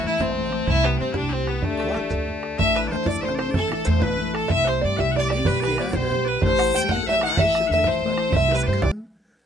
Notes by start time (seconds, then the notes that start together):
Already playing: E3 B3 G4
0.03 E2 A3 E4
0.19 A1 A3 C4, bodhran
0.29 bodhran
0.36 A3, bodhran
0.52 A3, bodhran
0.67 C2 C4 E4, bodhran
0.83 B3 G4, bodhran
0.98 G2 C4 D4
1.12 C2 D4 E4 G4, bodhran
1.17 D4
1.24 bodhran
1.29 C4 E4, bodhran
1.46 B3 G4, bodhran
1.62 D2 A3 D4, bodhran
1.79 A4, bodhran
1.94 A1 D4, bodhran
2.10 D2 A4, bodhran
2.20 bodhran
2.28 D4, bodhran
2.43 A4, bodhran
2.58 A1 A3 E5, bodhran
2.75 E4 B4, bodhran
2.87 A3 C5 D5
2.92 E2 C5
3.05 A1 E4 D5, bodhran
3.15 bodhran
3.21 A3 C5 E5, bodhran
3.35 E4 C5 D5
3.39 C5, bodhran
3.51 A1 E3 A4 D5, bodhran
3.56 A4
3.72 E4 A4, bodhran
3.85 E2 A3 C5
4.00 A1 E4 B4, bodhran
4.11 bodhran
4.20 A3, bodhran
4.33 E4 A4, bodhran
4.48 C2 C4 E5, bodhran
4.64 G4 C5 F#5, bodhran
4.69 C5
4.81 G2 C4 D5
4.97 C2 G4 E5 F#5, bodhran
5.07 bodhran
5.12 C4 F#5, bodhran
5.16 D5
5.29 G4 D5 E5, bodhran
5.33 D5
5.45 B1 B2 B4, bodhran
5.60 G4 B4 D5, bodhran
5.78 D2 B3 D5, bodhran
5.91 G4 C5 D5, bodhran
5.96 B1
6.02 bodhran
6.11 B3 C5, bodhran
6.25 G4 B4 D5
6.41 A1 A3 C5, bodhran
6.59 E4 F#5, bodhran
6.74 E2 A3 G5
6.89 A1 E4 F#5, bodhran
6.98 bodhran
7.07 A3 E5, bodhran
7.21 E4 F#5, bodhran
7.37 A1 E3 E5, bodhran
7.55 E4, bodhran
7.67 E2 E5 F#5
7.71 A3 E5
7.84 A1 E4 C5, bodhran
7.93 bodhran
8.02 A3, bodhran
8.18 E4, bodhran
8.32 C2 C4 E5, bodhran
8.51 G4 B4
8.63 C5 D5
8.67 G2 C4 C5
8.82 C2 G4 D5, bodhran